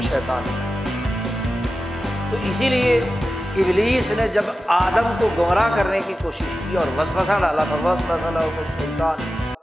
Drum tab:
CC |x---x---x---x---|x---x-----------|x---------------|----------------|
HH |----------------|----------------|----o---o---o---|o---o---o---o---|
SD |o---o---o---o---|o---o---o-------|o---o---o---o---|o---o---o---o---|
T2 |----------------|------------o---|----------------|----------------|
FT |----------------|--------------o-|----------------|----------------|
BD |o---------o---o-|o---------------|o------oo-o-----|o------oo-o---o-|

CC |----------------|----------------|
HH |o---o---o---o---|o---o---o---o---|
SD |o---o---o---o---|o---o---o---o---|
T2 |----------------|----------------|
FT |----------------|----------------|
BD |o------oo-o-----|o------oo-o---o-|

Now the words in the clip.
شیطان ہے۔ تو اسی لیے ابلیس نے جب آدم کو گمراہ کرنے کی کوشش کی اور وسوسا ڈالا فوس وسلم شیطان